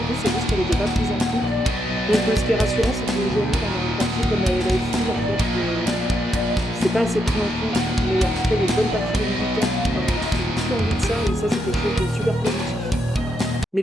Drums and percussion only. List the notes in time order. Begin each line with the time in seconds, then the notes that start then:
0.26 snare, crash
0.49 kick
0.72 kick, crash
0.86 snare
0.96 kick
1.20 snare, crash
1.66 kick, crash
2.13 snare, crash
2.37 kick
2.60 kick, crash
2.83 kick, snare
3.08 snare, crash
3.54 kick, crash
4.00 snare, crash
4.23 kick
4.46 kick, crash
4.60 snare
4.70 kick, snare
4.93 snare, crash
5.39 kick, crash
5.87 snare, crash
6.10 kick
6.33 kick, crash
6.57 kick, snare
6.81 snare, crash
7.28 kick, crash
7.75 snare, crash
7.98 kick
8.21 kick, crash
8.35 snare
8.45 kick
8.68 snare, crash
9.15 kick, crash
9.62 snare, crash
9.85 kick
10.08 kick, crash
10.21 snare
10.32 kick, snare
10.57 snare
10.79 mid tom
10.91 floor tom
11.03 kick, open hi-hat
11.27 kick
11.51 snare, open hi-hat
11.74 kick
11.98 kick, open hi-hat
12.45 snare, open hi-hat
12.58 snare
12.92 kick, open hi-hat
13.16 kick
13.39 snare, open hi-hat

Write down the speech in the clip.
prise, c'est juste qu'elle n'était pas prise en compte. Donc, ce qui est rassurant, c'est qu'aujourd'hui, dans un parti comme la LFI, en fait, c'est pas assez pris en compte, mais en tout cas, il y a une bonne partie des militants qui n'ont plus envie de ça, et ça, c'est quelque chose de super positif. Mais